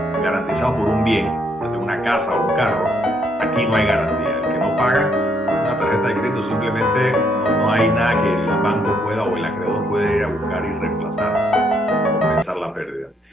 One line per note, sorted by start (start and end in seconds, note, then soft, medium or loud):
0.00 0.17 E2 soft
0.00 0.12 C#4 soft
0.00 0.12 G#4 soft
0.00 0.14 D#5 medium
0.00 0.17 E5 medium
0.14 0.47 G#3 soft
0.14 0.48 C#4 soft
0.14 0.48 G#4 soft
0.14 0.50 C#5 soft
0.49 0.86 D#2 soft
0.49 0.86 E5 medium
0.86 1.20 A#3 soft
0.86 1.21 G4 soft
0.86 2.15 D#5 soft
1.24 1.57 D#3 soft
1.24 1.57 A#3 soft
1.24 1.58 G4 soft
1.61 1.96 A#2 soft
1.97 2.30 A#3 soft
1.97 2.30 G4 soft
2.12 2.32 C#5 soft
2.31 2.66 D#3 soft
2.31 2.66 A#3 soft
2.31 2.66 G4 soft
2.31 2.50 B4 medium
2.49 2.68 C#5 soft
2.68 3.05 G#2 soft
2.68 2.86 D#5 medium
2.86 3.05 E5 medium
3.04 3.38 B3 soft
3.04 3.39 D#4 soft
3.04 3.23 F#5 medium
3.23 3.41 E5 medium
3.40 3.73 D#3 soft
3.40 3.73 B3 soft
3.40 3.73 D#4 soft
3.40 3.58 D#5 medium
3.56 3.74 C#5 medium
3.72 4.09 D#2 soft
3.72 3.91 D#5 medium
3.89 4.09 E5 medium
4.08 4.43 B3 soft
4.08 4.43 D#4 soft
4.08 4.27 D#5 medium
4.26 4.45 C#5 medium
4.43 4.77 D#3 soft
4.43 4.78 B3 soft
4.43 4.78 D#4 soft
4.43 4.63 D#5 medium
4.61 4.80 E5 medium
4.78 5.14 G2 soft
4.78 4.96 D#5 medium
4.95 5.14 C#5 medium
5.13 5.47 C#4 soft
5.13 5.47 D#4 soft
5.13 5.49 D#5 medium
5.48 5.80 D#3 soft
5.48 5.81 C#4 soft
5.48 5.81 D#4 soft
5.48 5.66 E5 medium
5.65 5.83 D#5 medium
5.81 6.16 G2 soft
5.81 6.66 A#4 medium
6.16 6.47 C#4 soft
6.16 6.47 D#4 soft
6.50 6.80 D#3 soft
6.50 6.81 C#4 soft
6.50 6.81 D#4 soft
6.81 7.14 G#2 soft
6.81 7.14 B4 medium
7.14 7.45 B3 soft
7.14 7.46 D#4 soft
7.14 7.47 C#5 medium
7.46 7.78 D#3 soft
7.46 7.78 B3 soft
7.46 7.78 D#4 soft
7.46 7.80 D#5 medium
7.79 8.13 E2 soft
7.79 8.13 C#5 medium
8.12 8.46 G#3 soft
8.12 8.46 C#4 soft
8.12 8.49 B4 medium
8.47 8.85 G2 soft
8.47 8.83 D#3 soft
8.47 8.83 A#3 soft
8.47 8.83 C#4 soft
8.47 8.85 A#4 medium
8.85 9.25 G#2 soft
8.85 10.80 B4 medium
9.25 9.61 G#3 soft
9.25 9.62 B3 soft
9.66 10.00 D#3 soft
9.66 10.01 G#3 soft
9.66 10.01 B3 soft
10.04 10.41 D#2 soft
10.42 10.77 G#3 soft
10.42 10.78 B3 soft
10.81 11.16 D#3 soft
10.81 11.16 G#3 soft
10.81 11.17 B3 soft
11.18 11.54 G#2 soft
11.18 11.37 D#5 medium
11.35 11.54 E5 medium
11.53 11.87 G#3 soft
11.53 11.87 B3 soft
11.53 11.72 F#5 medium
11.71 11.90 E5 medium
11.88 12.21 D#3 soft
11.88 12.21 G#3 soft
11.88 12.21 B3 soft
11.88 12.06 D#5 medium
12.05 12.23 C#5 medium
12.21 12.42 D#2 soft
12.21 12.39 D#5 medium
12.38 12.42 E5 medium